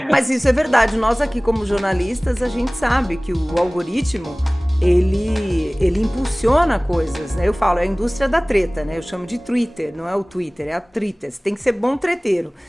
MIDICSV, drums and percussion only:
0, 0, Header, 1, 2, 480
1, 0, Start_track
1, 0, Tempo, 447761
1, 470, Time_signature, 4, 2, 24, 8
1, 12853, End_track
2, 0, Start_track
2, 0, Title_t, "Drums"
2, 468, Note_on_c, 9, 36, 111
2, 575, Note_off_c, 9, 36, 0
2, 618, Note_on_c, 9, 26, 51
2, 707, Note_on_c, 9, 46, 105
2, 726, Note_off_c, 9, 26, 0
2, 815, Note_off_c, 9, 46, 0
2, 860, Note_on_c, 9, 42, 61
2, 949, Note_on_c, 9, 39, 107
2, 967, Note_off_c, 9, 42, 0
2, 1056, Note_off_c, 9, 39, 0
2, 1099, Note_on_c, 9, 42, 33
2, 1188, Note_on_c, 9, 46, 106
2, 1206, Note_off_c, 9, 42, 0
2, 1295, Note_off_c, 9, 46, 0
2, 1340, Note_on_c, 9, 42, 63
2, 1447, Note_off_c, 9, 42, 0
2, 1668, Note_on_c, 9, 36, 57
2, 1669, Note_on_c, 9, 46, 99
2, 1775, Note_off_c, 9, 36, 0
2, 1776, Note_off_c, 9, 46, 0
2, 1819, Note_on_c, 9, 42, 60
2, 1909, Note_on_c, 9, 39, 109
2, 1926, Note_off_c, 9, 42, 0
2, 2016, Note_off_c, 9, 39, 0
2, 2059, Note_on_c, 9, 36, 100
2, 2059, Note_on_c, 9, 42, 51
2, 2148, Note_on_c, 9, 46, 101
2, 2166, Note_off_c, 9, 36, 0
2, 2166, Note_off_c, 9, 42, 0
2, 2255, Note_off_c, 9, 46, 0
2, 2301, Note_on_c, 9, 42, 64
2, 2388, Note_on_c, 9, 36, 115
2, 2408, Note_off_c, 9, 42, 0
2, 2496, Note_off_c, 9, 36, 0
2, 2539, Note_on_c, 9, 26, 53
2, 2628, Note_on_c, 9, 46, 102
2, 2646, Note_off_c, 9, 26, 0
2, 2735, Note_off_c, 9, 46, 0
2, 2781, Note_on_c, 9, 42, 60
2, 2869, Note_on_c, 9, 39, 112
2, 2888, Note_off_c, 9, 42, 0
2, 2976, Note_off_c, 9, 39, 0
2, 3019, Note_on_c, 9, 42, 32
2, 3108, Note_on_c, 9, 36, 100
2, 3109, Note_on_c, 9, 46, 102
2, 3126, Note_off_c, 9, 42, 0
2, 3215, Note_off_c, 9, 36, 0
2, 3216, Note_off_c, 9, 46, 0
2, 3261, Note_on_c, 9, 42, 59
2, 3368, Note_off_c, 9, 42, 0
2, 3589, Note_on_c, 9, 36, 105
2, 3589, Note_on_c, 9, 46, 100
2, 3696, Note_off_c, 9, 36, 0
2, 3696, Note_off_c, 9, 46, 0
2, 3741, Note_on_c, 9, 42, 59
2, 3830, Note_on_c, 9, 39, 115
2, 3830, Note_on_c, 9, 46, 59
2, 3848, Note_off_c, 9, 42, 0
2, 3938, Note_off_c, 9, 39, 0
2, 3938, Note_off_c, 9, 46, 0
2, 3981, Note_on_c, 9, 42, 50
2, 4070, Note_on_c, 9, 46, 101
2, 4088, Note_off_c, 9, 42, 0
2, 4178, Note_off_c, 9, 46, 0
2, 4220, Note_on_c, 9, 42, 60
2, 4309, Note_on_c, 9, 36, 122
2, 4327, Note_off_c, 9, 42, 0
2, 4416, Note_off_c, 9, 36, 0
2, 4461, Note_on_c, 9, 26, 52
2, 4550, Note_on_c, 9, 46, 101
2, 4568, Note_off_c, 9, 26, 0
2, 4657, Note_off_c, 9, 46, 0
2, 4701, Note_on_c, 9, 42, 59
2, 4789, Note_on_c, 9, 39, 119
2, 4808, Note_off_c, 9, 42, 0
2, 4897, Note_off_c, 9, 39, 0
2, 4941, Note_on_c, 9, 42, 32
2, 5028, Note_on_c, 9, 46, 100
2, 5049, Note_off_c, 9, 42, 0
2, 5135, Note_off_c, 9, 46, 0
2, 5181, Note_on_c, 9, 42, 60
2, 5288, Note_off_c, 9, 42, 0
2, 5508, Note_on_c, 9, 36, 64
2, 5510, Note_on_c, 9, 46, 101
2, 5616, Note_off_c, 9, 36, 0
2, 5617, Note_off_c, 9, 46, 0
2, 5660, Note_on_c, 9, 42, 60
2, 5749, Note_on_c, 9, 39, 117
2, 5768, Note_off_c, 9, 42, 0
2, 5856, Note_off_c, 9, 39, 0
2, 5899, Note_on_c, 9, 36, 109
2, 5900, Note_on_c, 9, 42, 49
2, 5989, Note_on_c, 9, 46, 98
2, 6006, Note_off_c, 9, 36, 0
2, 6007, Note_off_c, 9, 42, 0
2, 6096, Note_off_c, 9, 46, 0
2, 6139, Note_on_c, 9, 42, 61
2, 6228, Note_on_c, 9, 36, 121
2, 6246, Note_off_c, 9, 42, 0
2, 6335, Note_off_c, 9, 36, 0
2, 6380, Note_on_c, 9, 26, 51
2, 6468, Note_on_c, 9, 46, 103
2, 6487, Note_off_c, 9, 26, 0
2, 6575, Note_off_c, 9, 46, 0
2, 6619, Note_on_c, 9, 42, 64
2, 6706, Note_on_c, 9, 39, 117
2, 6726, Note_off_c, 9, 42, 0
2, 6814, Note_off_c, 9, 39, 0
2, 6858, Note_on_c, 9, 42, 33
2, 6947, Note_on_c, 9, 46, 103
2, 6949, Note_on_c, 9, 36, 102
2, 6965, Note_off_c, 9, 42, 0
2, 7054, Note_off_c, 9, 46, 0
2, 7056, Note_off_c, 9, 36, 0
2, 7098, Note_on_c, 9, 42, 61
2, 7205, Note_off_c, 9, 42, 0
2, 7429, Note_on_c, 9, 36, 108
2, 7429, Note_on_c, 9, 46, 97
2, 7536, Note_off_c, 9, 36, 0
2, 7536, Note_off_c, 9, 46, 0
2, 7579, Note_on_c, 9, 42, 64
2, 7670, Note_on_c, 9, 39, 116
2, 7670, Note_on_c, 9, 46, 56
2, 7687, Note_off_c, 9, 42, 0
2, 7777, Note_off_c, 9, 39, 0
2, 7777, Note_off_c, 9, 46, 0
2, 7820, Note_on_c, 9, 42, 50
2, 7909, Note_on_c, 9, 36, 111
2, 7928, Note_off_c, 9, 42, 0
2, 8016, Note_off_c, 9, 36, 0
2, 12853, End_track
0, 0, End_of_file